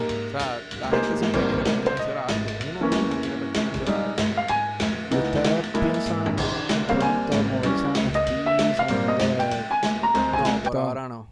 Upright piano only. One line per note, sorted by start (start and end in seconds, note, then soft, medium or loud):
0.00 0.25 A#3 soft
0.00 0.25 D#4 soft
0.00 0.25 G4 soft
0.00 0.25 G#4 soft
0.00 0.25 A#4 soft
0.91 1.32 A#3 medium
0.91 1.32 D#4 medium
0.91 1.33 G4 medium
0.91 1.33 G#4 medium
0.91 1.33 C5 medium
1.34 1.83 G3 soft
1.34 1.83 A#3 soft
1.34 1.83 C4 medium
1.87 1.98 C5 medium
1.99 2.46 D#5 medium
2.81 3.83 E3 medium
2.81 3.83 A#3 soft
2.81 3.83 C#4 medium
3.87 4.10 G3 medium
3.87 4.10 G#3 soft
3.87 4.11 D#4 medium
4.37 4.49 F5 medium
4.49 4.97 G#5 medium
5.11 5.60 E3 medium
5.11 5.61 B3 soft
5.11 5.60 D#4 medium
5.74 6.34 G#3 soft
5.74 6.34 A#3 soft
5.74 6.34 E4 medium
6.88 7.59 G3 medium
6.88 7.59 A#3 soft
6.88 7.60 C4 medium
6.88 7.00 F5 medium
7.02 7.49 G#5 medium
7.64 7.87 E3 soft
7.64 7.87 G3 soft
7.64 7.87 C#4 medium
8.15 8.44 D#5 medium
8.46 8.75 E5 medium
8.79 9.07 F5 medium
8.89 9.11 G3 medium
8.89 9.12 A#3 soft
8.89 9.12 C4 medium
9.08 9.19 D#5 medium
9.39 9.68 G5 medium
9.71 10.00 G#5 medium
10.03 10.32 A#5 medium
10.14 10.37 F3 medium
10.14 10.37 G#3 soft
10.14 10.37 C4 medium
10.33 10.45 G#5 medium
10.66 10.70 G5 loud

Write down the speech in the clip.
O sea, la gente siempre quiere pertenecer a algo, uno mismo quiere pertenecer a algo. ¿Y ustedes piensan pronto moverse a NFTs, al mundo de... No, por ahora no.